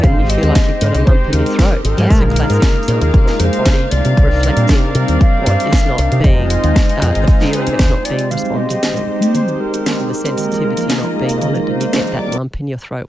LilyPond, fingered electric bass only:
\new Staff \with { instrumentName = "Fingered electric bass" } { \clef bass \time 4/4 \key aes \lydian \tempo 4 = 116 aes,,8 r16 ees,16 r8 aes,16 c,16 r8 ees,16 r8. aes,,16 aes,16 | bes,,8 r16 aes,16 r8 bes,16 ees,16 r8 f,16 r8. c,16 c16 | c,8 r16 bes,16 r8 c16 ees,16 r8 g,16 r8. c,16 c16 | f,,8 r16 ees,16 r8 f,16 aes,,16 r4 ees,16 r8. |
r1 | r1 | }